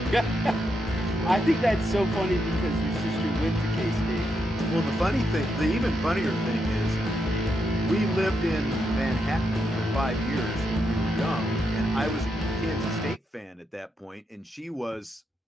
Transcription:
<<
  \new Staff \with { instrumentName = "Transistor combo organ" } { \time 4/4 \key a \minor \tempo 4 = 146 <e' a' c''>8 <e' a' c''>8 <e' a' c''>8 <e' a' c''>8 <e' a' c''>8 <e' a' c''>8 <e' a' c''>8 <e' a' c''>8 | <e' a' c''>8 <e' a' c''>8 <e' a' b'>8 <e' a' d''>8 <e' a' c''>8 <e' a' c''>8 <e' a' c''>8 <e' a' c''>8 | <e' a' d''>8 <e' a' c''>8 <e' a' c''>8 <e' a' d''>8 <e' a' c''>8 <e' a' c''>8 <e' a' c''>8 <e' a' c''>8 | <e' a' c''>8 <e' a' c''>8 <e' a' c''>8 <e' a' c''>8 <e' a' c''>8 <e' a' c''>8 <e' a' c''>8 <e' a' c''>8 |
<e' a' c''>8 <e' a' c''>8 <e' a' c''>8 <e' a' c''>8 <e' a' c''>8 <e' a' c''>8 <e' a' c''>8 <e' a' d''>8 | <e' a' c''>8 <e' a' c''>8 <e' a' c''>8 <e' a' d''>8 <e' a' c''>8 <e' a' c''>8 <e' a' c''>8 <e' a' c''>8 | <e' a' c''>8 <e' a' c''>8 <e' a' c''>8 <e' a' c''>8 <e' a' d''>8 <e' a' c''>8 <e' a' b'>8 <e' a' c''>8 | <e' a' c''>8 <e' a' d''>8 <e' a' c''>8 <e' a' b' c'''>8 <e' a' c'' a''>8 <e' a' c'' g''>8 <e' a' b' e''>8 <e' a' c'' d''>8 | }
  \new Staff \with { instrumentName = "Distorted electric guitar" } { \clef bass \time 4/4 \key a \minor <a, e a>8 <e a>8 <a, e a>8 <e a>8 <a, e a>4 <a, e a>8 <e a>8 | <a, e a>8 <e a>8 <a, e a>8 <e a>8 <a, e a>4 <a, e a>8 <e a>8 | <a, e a>8 <e a>8 <a, e a>8 <e a>8 <a, e a>4 <a, e a>8 <e a>8 | <a, e a>8 <e a>8 <a, e a>8 <e a>8 <a, e a>4 <a, e a>8 <e a>8 |
<a, e a>8 <e a>8 <a, e a>8 <e a>8 <a, e a>4 <a, e a>8 <e a>8 | <a, e a>8 <e a>8 <a, e a>8 <e a>8 <a, e a>4 <a, e a>8 <e a>8 | <a, e a>8 <e a>8 <a, e a>8 <e a>8 <a, e a>4 <a, e a>8 <e a>8 | <a, e a>8 <e a>8 <a, e a>8 <e a>8 <a, e a>4 <a, e a>8 <e a>8 | }
  \new Staff \with { instrumentName = "Picked electric bass" } { \clef bass \time 4/4 \key a \minor a,,4 e,4 f,4 a,8 f,8 | a,,4 e,4 f,4 a,8 f,8 | a,,4 e,4 f,4 a,8 f,8 | a,,4 e,4 f,4 a,8 f,8 |
a,,4 e,4 f,4 a,8 f,8 | a,,4 e,4 f,4 a,8 f,8 | a,,4 e,4 f,4 a,8 f,8 | a,,4 e,4 f,4 a,8 f,8 | }
  \new DrumStaff \with { instrumentName = "Drums" } \drummode { \time 4/4 <cymc bd>8 bd8 <hho sn>8 bd8 <hho bd>8 bd8 <hho sn>4 | <hho bd>8 bd8 <hho sn>8 bd8 <hho bd>8 bd8 <hho sn>4 | <hho bd>8 bd8 <hho sn>8 bd8 <hho bd>8 bd8 <hho sn>4 | <hho bd>8 bd8 <hho sn>8 bd8 <hho bd>4 <hho sn>4 |
<hho bd>8 bd8 <hho sn>8 bd8 <hho bd>8 bd8 <hho sn>4 | <hho bd>8 bd8 <hho sn>8 bd8 <hho bd>8 bd8 <hho sn>4 | <hho bd>8 bd8 <hho sn>8 bd8 <hho bd>8 bd8 <hho sn>4 | <hho bd>8 bd8 <hho sn>8 bd8 <hho bd>4 <hho sn>4 | }
>>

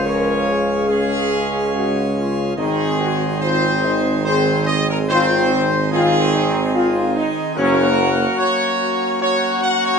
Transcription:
<<
  \new Staff \with { instrumentName = "Trumpet section" } { \time 3/4 \key aes \mixolydian \tempo 4 = 72 des''4 aes'4. r8 | aes'4 c''4 c''8 ees''16 bes'16 | c''4 aes'4. r8 | bes'4 des''4 des''8 ges''16 des''16 | }
  \new Staff \with { instrumentName = "French horn section" } { \time 3/4 \key aes \mixolydian bes'8 aes'4. ges'8 f'8 | ees'8 ges'8 f'8 ees'8 aes'4 | f'8 ees'8 f'8 ees'8 f'8 ees'8 | ges'2 ges'4 | }
  \new Staff \with { instrumentName = "Pipe organ" } { \time 3/4 \key aes \mixolydian <des aes aes' f''>2. | <ees c' ees' aes'>2.~ | <ees c' ees' aes'>2. | <ges bes des' ges'>2. | }
  \new Staff \with { instrumentName = "Trombone section" } { \time 3/4 \key aes \mixolydian <f des'>4 <aes des'>2 | <ees c'>4 <ees c'>4 <ees c'>4 | <ees c'>4 <ees c'>2 | <ges des'>8 r2 r8 | }
  \new Staff \with { instrumentName = "Tuba" } { \clef bass \time 3/4 \key aes \mixolydian des,2. | aes,,2.~ | aes,,2. | ges,,4 r2 | }
>>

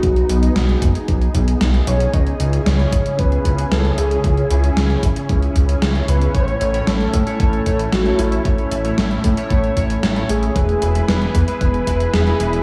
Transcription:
<<
  \new Staff \with { instrumentName = "Soft synth lead" } { \time 4/4 \key cis \minor \tempo 4 = 114 fis'4. r2 cis''8 | dis''4 cis''4 b'4 a'8 gis'8~ | gis'4. r2 b'8 | cis''4 a'4 a'4 fis'8 e'8~ |
e'4. r2 gis'8~ | gis'4 b'4 b'4 gis'4 | }
  \new Staff \with { instrumentName = "Analog polysynth" } { \time 4/4 \key cis \minor r1 | r1 | r1 | <a, a e' cis''>8. <a, a e' cis''>16 r8. <a, a e' cis''>8. <a, a e' cis''>16 r8 <a, a e' cis''>8. |
<a, a e' cis''>8. <a, a e' cis''>16 r8. <a, a e' cis''>8. <a, a e' cis''>16 r8 <a, a e' cis''>8. | <gis e' b'>8. <gis e' b'>16 r8. <gis e' b'>8. <gis e' b'>16 r8 <gis e' b'>8. | }
  \new Staff \with { instrumentName = "Analog synth pad" } { \time 4/4 \key cis \minor << { gis'1~ | gis'1~ | gis'1 | e'1~ |
e'1 | b'1 | } \\ { <b dis'>1 | <cis cis' e'>1~ | <cis cis' e'>1 | a1~ |
a1 | <e e' gis'>1 | } >> }
  \new Staff \with { instrumentName = "Analog synth bass" } { \clef bass \time 4/4 \key cis \minor b,,8 b,,8 b,,8 fis,,8 b,,8 b,,8 b,,8 b,,8 | cis,8 cis,8 cis,8 gis,,8 cis,8 cis,8 cis,8 cis,8 | cis,8 cis,8 cis,8 gis,,8 cis,8 cis,8 cis,8 cis,8 | a,,8 a,,8 a,,8 a,8 a,,8 a,,8 a,,8 a,,8 |
a,,8 a,,8 a,,8 a,8 a,,8 a,,8 a,,8 a,,8 | e,,8 e,,8 e,,8 e,8 e,,8 e,,8 e,,8 e,,8 | }
  \new DrumStaff \with { instrumentName = "Drums" } \drummode { \time 4/4 <hh bd>16 hh16 hh16 hh16 <hh sn>16 hh16 <hh bd>16 hh16 <hh bd>16 hh16 <hh bd>16 hh16 <hh sn>16 hh16 hh16 hh16 | <hh bd>16 hh16 hh16 hh16 <hh sn>16 hh16 <hh bd>16 hh16 <hh bd>16 hh16 <hh bd>16 hh16 <hh sn>16 hh16 hh16 hh16 | <hh bd>16 hh16 hh16 hh16 <hh sn>16 hh16 <hh bd>16 hh16 <hh bd>16 hh16 <hh bd>16 hh16 <hh sn>16 hh16 hh16 hh16 | <hh bd>16 hh16 hh16 hh16 <hh sn>16 hh16 <hh bd>16 hh16 <hh bd>16 hh16 <hh bd>16 hh16 <hh sn>16 hh16 hh16 hh16 |
<hh bd>16 hh16 hh16 hh16 <hh sn>16 hh16 <hh bd>16 hh16 <hh bd>16 hh16 <hh bd>16 hh16 <hh sn>16 hh16 hh16 hh16 | <hh bd>16 hh16 hh16 hh16 <hh sn>16 hh16 <hh bd>16 hh16 <hh bd>16 hh16 <hh bd>16 hh16 <hh sn>16 hh16 hh16 hh16 | }
>>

